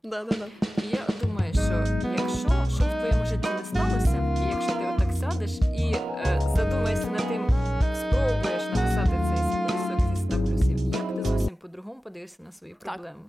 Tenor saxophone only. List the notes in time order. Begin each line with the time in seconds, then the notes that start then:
1.57 D#4
2.03 B3
2.51 C#4
2.81 D#4
3.45 D#4
3.75 F#4
4.07 F4
6.57 D#4
7.04 B3
7.52 C#4
7.83 D#4
8.45 D#4
8.77 F#4
9.08 F4